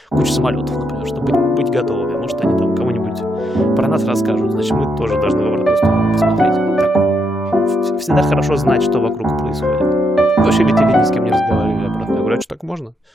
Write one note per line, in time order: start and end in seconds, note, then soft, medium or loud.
0.11 1.26 D2 soft
0.11 1.27 D3 soft
0.11 1.24 B3 soft
0.11 1.28 C4 soft
0.16 1.28 E4 soft
0.16 1.29 F#4 soft
0.71 1.16 B4 soft
1.00 1.39 A4 soft
1.22 2.38 C#3 medium
1.22 2.40 B3 soft
1.30 2.42 D4 soft
1.30 2.44 F4 medium
1.86 2.12 G#4 soft
2.00 2.24 B4 soft
2.14 2.31 C#5 soft
2.29 2.48 D5 soft
2.43 3.56 F#2 medium
2.43 3.56 F#3 soft
2.43 3.56 A3 soft
2.43 3.56 E4 medium
3.00 3.35 F#4 soft
3.19 3.48 A4 soft
3.38 3.67 B4 soft
3.55 4.68 A2 medium
3.55 4.69 G3 soft
3.55 4.70 B3 soft
3.60 4.71 C#4 medium
4.13 4.40 E4 soft
4.27 4.51 F#4 soft
4.41 4.57 G4 soft
4.55 4.74 A4 soft
4.70 5.19 D2 medium
5.10 5.61 C5 medium
5.25 5.66 F#3 soft
5.25 5.66 C4 soft
5.25 5.66 D4 medium
5.66 6.18 D5 medium
5.82 6.32 A1 medium
5.82 6.32 A2 medium
6.22 6.27 E5 medium
6.38 6.79 F#3 medium
6.38 6.79 C4 soft
6.38 6.79 D4 medium
6.38 6.75 F#5 medium
6.78 6.94 D5 medium
6.95 7.45 G2 medium
6.95 7.87 D5 medium
7.52 7.93 G3 soft
7.52 7.93 B3 soft
7.52 7.93 F4 medium
8.10 8.59 D2 medium
8.10 8.58 D3 medium
8.66 9.06 G3 medium
8.66 9.07 B3 soft
8.66 9.07 F4 medium
9.24 9.72 D2 medium
9.62 10.14 C5 medium
9.80 10.20 F#3 soft
9.80 10.20 C4 soft
9.80 10.20 D4 medium
10.18 10.76 D5 loud
10.37 10.86 A1 medium
10.37 10.86 A2 medium
10.77 10.92 E5 medium
10.93 11.33 F#3 medium
10.93 11.33 C4 medium
10.93 11.34 D4 medium
10.93 11.03 F#5 medium
11.32 12.41 G5 medium
11.51 11.99 A1 medium
12.08 12.42 G3 soft
12.08 12.42 A3 soft
12.08 12.42 C4 medium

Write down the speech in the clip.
Куча самолетов, например, чтобы быть, быть готовыми. Может, они там кому-нибудь про нас расскажут, значит, мы тоже должны в обратную сторону посмотреть. Ну, так, всегда хорошо знать, что вокруг происходит. Ну, вообще летели, ни с кем не разговаривали обратно. Я говорю, а что так можно?